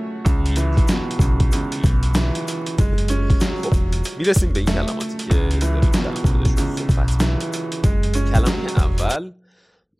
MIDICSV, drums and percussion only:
0, 0, Header, 1, 2, 480
1, 0, Start_track
1, 0, Key_signature, 4, "minor"
1, 0, Tempo, 631579
1, 195, Time_signature, 4, 2, 24, 8
1, 6962, End_track
2, 0, Start_track
2, 0, Title_t, "Drums"
2, 197, Note_on_c, 9, 36, 117
2, 198, Note_on_c, 9, 42, 91
2, 199, Note_on_c, 9, 82, 64
2, 273, Note_off_c, 9, 36, 0
2, 274, Note_off_c, 9, 42, 0
2, 275, Note_off_c, 9, 82, 0
2, 347, Note_on_c, 9, 42, 57
2, 423, Note_off_c, 9, 42, 0
2, 424, Note_on_c, 9, 42, 76
2, 435, Note_on_c, 9, 82, 55
2, 500, Note_off_c, 9, 42, 0
2, 511, Note_off_c, 9, 82, 0
2, 587, Note_on_c, 9, 36, 89
2, 591, Note_on_c, 9, 42, 58
2, 663, Note_off_c, 9, 36, 0
2, 667, Note_off_c, 9, 42, 0
2, 668, Note_on_c, 9, 82, 72
2, 674, Note_on_c, 9, 42, 97
2, 676, Note_on_c, 9, 38, 112
2, 744, Note_off_c, 9, 82, 0
2, 750, Note_off_c, 9, 42, 0
2, 752, Note_off_c, 9, 38, 0
2, 842, Note_on_c, 9, 42, 47
2, 905, Note_on_c, 9, 36, 93
2, 914, Note_on_c, 9, 82, 54
2, 918, Note_off_c, 9, 42, 0
2, 921, Note_on_c, 9, 42, 69
2, 981, Note_off_c, 9, 36, 0
2, 990, Note_off_c, 9, 82, 0
2, 997, Note_off_c, 9, 42, 0
2, 1063, Note_on_c, 9, 42, 60
2, 1064, Note_on_c, 9, 36, 95
2, 1139, Note_off_c, 9, 42, 0
2, 1140, Note_off_c, 9, 36, 0
2, 1152, Note_on_c, 9, 82, 64
2, 1162, Note_on_c, 9, 42, 99
2, 1228, Note_off_c, 9, 82, 0
2, 1238, Note_off_c, 9, 42, 0
2, 1306, Note_on_c, 9, 42, 55
2, 1382, Note_off_c, 9, 42, 0
2, 1395, Note_on_c, 9, 36, 94
2, 1397, Note_on_c, 9, 82, 48
2, 1410, Note_on_c, 9, 42, 72
2, 1471, Note_off_c, 9, 36, 0
2, 1473, Note_off_c, 9, 82, 0
2, 1486, Note_off_c, 9, 42, 0
2, 1541, Note_on_c, 9, 42, 51
2, 1617, Note_off_c, 9, 42, 0
2, 1628, Note_on_c, 9, 82, 66
2, 1633, Note_on_c, 9, 38, 109
2, 1636, Note_on_c, 9, 42, 109
2, 1704, Note_off_c, 9, 82, 0
2, 1709, Note_off_c, 9, 38, 0
2, 1712, Note_off_c, 9, 42, 0
2, 1787, Note_on_c, 9, 42, 55
2, 1863, Note_off_c, 9, 42, 0
2, 1883, Note_on_c, 9, 82, 46
2, 1886, Note_on_c, 9, 42, 70
2, 1959, Note_off_c, 9, 82, 0
2, 1962, Note_off_c, 9, 42, 0
2, 2025, Note_on_c, 9, 42, 54
2, 2101, Note_off_c, 9, 42, 0
2, 2116, Note_on_c, 9, 36, 120
2, 2116, Note_on_c, 9, 42, 89
2, 2120, Note_on_c, 9, 82, 64
2, 2192, Note_off_c, 9, 36, 0
2, 2192, Note_off_c, 9, 42, 0
2, 2196, Note_off_c, 9, 82, 0
2, 2265, Note_on_c, 9, 42, 57
2, 2341, Note_off_c, 9, 42, 0
2, 2343, Note_on_c, 9, 42, 78
2, 2356, Note_on_c, 9, 82, 55
2, 2419, Note_off_c, 9, 42, 0
2, 2432, Note_off_c, 9, 82, 0
2, 2506, Note_on_c, 9, 36, 92
2, 2510, Note_on_c, 9, 42, 58
2, 2582, Note_off_c, 9, 36, 0
2, 2586, Note_off_c, 9, 42, 0
2, 2588, Note_on_c, 9, 82, 72
2, 2592, Note_on_c, 9, 42, 97
2, 2594, Note_on_c, 9, 38, 112
2, 2664, Note_off_c, 9, 82, 0
2, 2668, Note_off_c, 9, 42, 0
2, 2670, Note_off_c, 9, 38, 0
2, 2760, Note_on_c, 9, 42, 46
2, 2824, Note_on_c, 9, 36, 99
2, 2834, Note_on_c, 9, 82, 52
2, 2836, Note_off_c, 9, 42, 0
2, 2840, Note_on_c, 9, 42, 74
2, 2900, Note_off_c, 9, 36, 0
2, 2910, Note_off_c, 9, 82, 0
2, 2916, Note_off_c, 9, 42, 0
2, 2983, Note_on_c, 9, 42, 61
2, 3059, Note_off_c, 9, 42, 0
2, 3071, Note_on_c, 9, 82, 64
2, 3081, Note_on_c, 9, 42, 103
2, 3147, Note_off_c, 9, 82, 0
2, 3157, Note_off_c, 9, 42, 0
2, 3225, Note_on_c, 9, 42, 57
2, 3301, Note_off_c, 9, 42, 0
2, 3315, Note_on_c, 9, 36, 97
2, 3317, Note_on_c, 9, 82, 48
2, 3329, Note_on_c, 9, 42, 70
2, 3391, Note_off_c, 9, 36, 0
2, 3393, Note_off_c, 9, 82, 0
2, 3405, Note_off_c, 9, 42, 0
2, 3459, Note_on_c, 9, 42, 50
2, 3535, Note_off_c, 9, 42, 0
2, 3548, Note_on_c, 9, 82, 68
2, 3552, Note_on_c, 9, 38, 108
2, 3555, Note_on_c, 9, 42, 108
2, 3624, Note_off_c, 9, 82, 0
2, 3628, Note_off_c, 9, 38, 0
2, 3631, Note_off_c, 9, 42, 0
2, 3706, Note_on_c, 9, 42, 56
2, 3782, Note_off_c, 9, 42, 0
2, 3802, Note_on_c, 9, 82, 48
2, 3806, Note_on_c, 9, 42, 70
2, 3878, Note_off_c, 9, 82, 0
2, 3882, Note_off_c, 9, 42, 0
2, 3945, Note_on_c, 9, 42, 57
2, 4021, Note_off_c, 9, 42, 0
2, 4036, Note_on_c, 9, 36, 122
2, 4036, Note_on_c, 9, 42, 91
2, 4039, Note_on_c, 9, 82, 62
2, 4112, Note_off_c, 9, 36, 0
2, 4112, Note_off_c, 9, 42, 0
2, 4115, Note_off_c, 9, 82, 0
2, 4185, Note_on_c, 9, 42, 57
2, 4261, Note_off_c, 9, 42, 0
2, 4263, Note_on_c, 9, 42, 75
2, 4274, Note_on_c, 9, 82, 56
2, 4339, Note_off_c, 9, 42, 0
2, 4350, Note_off_c, 9, 82, 0
2, 4426, Note_on_c, 9, 36, 91
2, 4430, Note_on_c, 9, 42, 59
2, 4502, Note_off_c, 9, 36, 0
2, 4506, Note_off_c, 9, 42, 0
2, 4508, Note_on_c, 9, 82, 73
2, 4512, Note_on_c, 9, 42, 100
2, 4514, Note_on_c, 9, 38, 113
2, 4584, Note_off_c, 9, 82, 0
2, 4588, Note_off_c, 9, 42, 0
2, 4590, Note_off_c, 9, 38, 0
2, 4680, Note_on_c, 9, 42, 49
2, 4744, Note_on_c, 9, 36, 100
2, 4754, Note_on_c, 9, 82, 54
2, 4756, Note_off_c, 9, 42, 0
2, 4760, Note_on_c, 9, 42, 72
2, 4820, Note_off_c, 9, 36, 0
2, 4830, Note_off_c, 9, 82, 0
2, 4836, Note_off_c, 9, 42, 0
2, 4903, Note_on_c, 9, 42, 59
2, 4904, Note_on_c, 9, 36, 95
2, 4979, Note_off_c, 9, 42, 0
2, 4980, Note_off_c, 9, 36, 0
2, 4992, Note_on_c, 9, 82, 64
2, 5002, Note_on_c, 9, 42, 100
2, 5068, Note_off_c, 9, 82, 0
2, 5078, Note_off_c, 9, 42, 0
2, 5146, Note_on_c, 9, 42, 54
2, 5222, Note_off_c, 9, 42, 0
2, 5235, Note_on_c, 9, 36, 93
2, 5238, Note_on_c, 9, 82, 48
2, 5250, Note_on_c, 9, 42, 73
2, 5311, Note_off_c, 9, 36, 0
2, 5314, Note_off_c, 9, 82, 0
2, 5326, Note_off_c, 9, 42, 0
2, 5380, Note_on_c, 9, 42, 51
2, 5456, Note_off_c, 9, 42, 0
2, 5469, Note_on_c, 9, 82, 68
2, 5473, Note_on_c, 9, 38, 112
2, 5476, Note_on_c, 9, 42, 111
2, 5545, Note_off_c, 9, 82, 0
2, 5549, Note_off_c, 9, 38, 0
2, 5552, Note_off_c, 9, 42, 0
2, 5627, Note_on_c, 9, 42, 55
2, 5703, Note_off_c, 9, 42, 0
2, 5722, Note_on_c, 9, 82, 46
2, 5727, Note_on_c, 9, 42, 70
2, 5798, Note_off_c, 9, 82, 0
2, 5803, Note_off_c, 9, 42, 0
2, 5866, Note_on_c, 9, 42, 57
2, 5942, Note_off_c, 9, 42, 0
2, 5956, Note_on_c, 9, 36, 120
2, 5957, Note_on_c, 9, 42, 91
2, 5960, Note_on_c, 9, 82, 64
2, 6032, Note_off_c, 9, 36, 0
2, 6033, Note_off_c, 9, 42, 0
2, 6036, Note_off_c, 9, 82, 0
2, 6105, Note_on_c, 9, 42, 57
2, 6181, Note_off_c, 9, 42, 0
2, 6183, Note_on_c, 9, 42, 76
2, 6196, Note_on_c, 9, 82, 55
2, 6259, Note_off_c, 9, 42, 0
2, 6272, Note_off_c, 9, 82, 0
2, 6344, Note_on_c, 9, 82, 50
2, 6346, Note_on_c, 9, 36, 92
2, 6350, Note_on_c, 9, 42, 59
2, 6420, Note_off_c, 9, 82, 0
2, 6422, Note_off_c, 9, 36, 0
2, 6426, Note_off_c, 9, 42, 0
2, 6428, Note_on_c, 9, 82, 70
2, 6433, Note_on_c, 9, 42, 99
2, 6435, Note_on_c, 9, 38, 114
2, 6504, Note_off_c, 9, 82, 0
2, 6509, Note_off_c, 9, 42, 0
2, 6511, Note_off_c, 9, 38, 0
2, 6600, Note_on_c, 9, 42, 49
2, 6665, Note_on_c, 9, 36, 94
2, 6674, Note_on_c, 9, 82, 52
2, 6676, Note_off_c, 9, 42, 0
2, 6680, Note_on_c, 9, 42, 72
2, 6741, Note_off_c, 9, 36, 0
2, 6750, Note_off_c, 9, 82, 0
2, 6756, Note_off_c, 9, 42, 0
2, 6823, Note_on_c, 9, 42, 59
2, 6830, Note_on_c, 9, 82, 47
2, 6899, Note_off_c, 9, 42, 0
2, 6906, Note_off_c, 9, 82, 0
2, 6912, Note_on_c, 9, 82, 64
2, 6921, Note_on_c, 9, 42, 100
2, 6962, Note_off_c, 9, 42, 0
2, 6962, Note_off_c, 9, 82, 0
2, 6962, End_track
0, 0, End_of_file